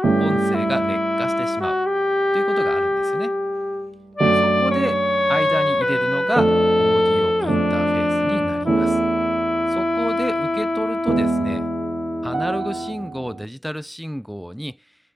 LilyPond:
<<
  \new Staff \with { instrumentName = "Alto saxophone" } { \time 4/4 \key a \major \tempo 4 = 55 g'8 e'4 fis'16 g'2 r16 | d''8 cis''4 b'8 a'4 d'4 | e'2.~ e'8 r8 | }
  \new Staff \with { instrumentName = "Grand piano" } { \time 4/4 \key a \major r1 | r1 | r2. fis''4 | }
  \new Staff \with { instrumentName = "Grand piano" } { \time 4/4 \key a \major <g, a cis' e'>1 | <fis, a d' fis'>2 <f, a d'>4 <f, a d'>4 | <e, a cis' e'>2 <e, gis b e'>2 | }
>>